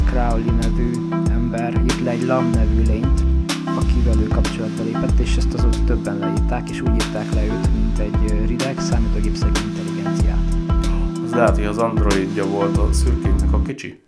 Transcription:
Already playing: downlifter
0.00 sub bass E1
0.30 marimba B3 E4, closed hi-hat
0.48 sub bass E1, marimba E3 G3 B3 E4, kick
0.62 snare, closed hi-hat
0.94 marimba B3 E4, closed hi-hat
1.12 marimba E3 G3 B3 E4
1.26 kick, closed hi-hat
1.58 marimba B3 E4, closed hi-hat
1.76 marimba E3 G3 B3 E4, kick
1.90 cross-stick, snare, clap, closed hi-hat
2.22 marimba B3 E4, closed hi-hat
2.39 marimba E3 G3 B3 E4
2.54 sub bass C2, kick, closed hi-hat
2.86 marimba C4 E4, closed hi-hat
3.03 sub bass C2, marimba E3 G3 C4 E4, kick
3.18 closed hi-hat
3.49 marimba C4 D4, snare, clap, closed hi-hat
3.67 marimba E3 G3 C4 E4
3.81 sub bass C2, kick, closed hi-hat
4.13 marimba C4 E4, closed hi-hat
4.31 sub bass C2, marimba E3 G3 C4 E4, kick
4.45 cross-stick, snare, clap, closed hi-hat
4.77 marimba C4 F#4, closed hi-hat
4.95 marimba E3 G3 C4 E4
5.09 sub bass A1, kick, closed hi-hat
5.41 marimba C#4 E4, closed hi-hat
5.59 sub bass A1, marimba E3 A3 C#4 E4, kick
5.73 snare, closed hi-hat
6.05 marimba C#4 E4, closed hi-hat
6.22 marimba E3 A3 C#4 E4
6.37 kick, closed hi-hat
6.68 marimba C#4 E4, closed hi-hat
6.86 marimba E3 A3 C#4 E4, kick
7.00 cross-stick, snare, clap, closed hi-hat
7.32 marimba C#4 E4, kick, closed hi-hat
7.50 marimba E3 A3 C#4 F#4
7.64 sub bass E1, kick, closed hi-hat
7.96 marimba B3 E4, closed hi-hat
8.14 sub bass E1, marimba E3 G3 B3 E4, kick
8.28 closed hi-hat
8.60 marimba B3 F#4, snare, clap, closed hi-hat
8.78 marimba E3 G3 B3 E4
8.92 sub bass E1, kick, closed hi-hat
9.24 marimba B3 E4, closed hi-hat
9.42 sub bass F#1, marimba E3 G3 B3 E4, kick
9.56 cross-stick, snare, clap, closed hi-hat
9.88 marimba B3 E4, closed hi-hat
10.06 marimba E3 G3 B3 E4
10.20 sub bass E1, kick, closed hi-hat
10.52 marimba B3 E4, closed hi-hat
10.69 sub bass E1, marimba E3 G3 B3 E4, kick
10.84 snare, closed hi-hat
11.15 marimba B3 E4, closed hi-hat
11.33 marimba E3 G3 B3 E4
11.47 kick, closed hi-hat
11.79 marimba B3 E4, closed hi-hat
11.97 marimba E3 G3 B3 E4, kick
12.11 cross-stick, snare, clap, closed hi-hat
12.43 marimba B3 E4, closed hi-hat
12.61 marimba E3 G3 B3 E4
12.75 sub bass C2, kick, closed hi-hat
13.07 marimba C4 E4, closed hi-hat
13.25 sub bass C2, marimba E3 G3 C4 D4, kick
13.39 closed hi-hat

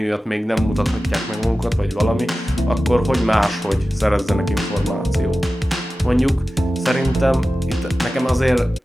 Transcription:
0.57 fingered electric bass G1, fm electric piano F3 A#3 C4 A4, kick, closed hi-hat
0.76 closed hi-hat
0.86 kick, snare, closed hi-hat
1.05 muted fingered electric bass stroke, kick, closed hi-hat
1.15 snare, clap, closed hi-hat
1.34 closed hi-hat
1.43 fingered electric bass A#1, kick, closed hi-hat
1.62 closed hi-hat
1.72 fingered electric bass G1, kick, closed hi-hat
1.91 closed hi-hat
2.00 fingered electric bass G2, fm electric piano F3 A#3 C4 A4, kick, closed hi-hat
2.19 closed hi-hat
2.29 snare, clap, closed hi-hat
2.48 fingered electric bass C2, closed hi-hat
2.57 fingered electric bass C2, fm electric piano F3 A#3 C4 E4, closed hi-hat
2.77 fingered electric bass D2, closed hi-hat
2.85 fingered electric bass G1, fm electric piano F3 A#3 C4 A4, kick, closed hi-hat
3.05 closed hi-hat
3.14 kick, snare, closed hi-hat
3.33 muted fingered electric bass stroke, kick, closed hi-hat
3.43 snare, clap, closed hi-hat
3.62 closed hi-hat
3.72 fingered electric bass G1, kick, closed hi-hat
3.91 closed hi-hat
4.00 fingered electric bass C2, closed hi-hat
4.19 closed hi-hat
4.28 fingered electric bass G2, fm electric piano F3 A#3 C4 A4, kick, closed hi-hat
4.47 kick, closed hi-hat
4.57 muted fingered electric bass stroke, snare, clap, closed hi-hat
4.76 fingered electric bass G1, closed hi-hat
4.86 fm electric piano F3 A#3 C4 A#4, closed hi-hat
5.05 fingered electric bass C2, closed hi-hat
5.14 fingered electric bass F1, fm electric piano F3 C4 E4 A4, kick, closed hi-hat
5.33 closed hi-hat
5.43 kick, snare, closed hi-hat
5.62 muted fingered electric bass stroke, kick, closed hi-hat
5.72 snare, clap, closed hi-hat
5.90 closed hi-hat
6.00 fingered electric bass G1, kick, closed hi-hat
6.19 closed hi-hat
6.28 fingered electric bass F1, kick, closed hi-hat
6.47 closed hi-hat
6.57 fingered electric bass F2, fm electric piano F3 C4 E4 A4, kick, closed hi-hat
6.76 closed hi-hat
6.86 snare, clap, closed hi-hat
7.05 fingered electric bass C2, closed hi-hat
7.14 fingered electric bass A#1, fm electric piano F3 C4 E4 A4, closed hi-hat
7.33 fingered electric bass C2, closed hi-hat
7.43 fingered electric bass F1, fm electric piano F3 C4 E4 C5, kick, closed hi-hat
7.62 closed hi-hat
7.71 kick, snare, closed hi-hat
7.91 muted fingered electric bass stroke, kick, closed hi-hat
8.00 snare, clap, closed hi-hat
8.19 closed hi-hat
8.29 fingered electric bass F1, kick, closed hi-hat
8.48 closed hi-hat
8.58 fingered electric bass A1, closed hi-hat

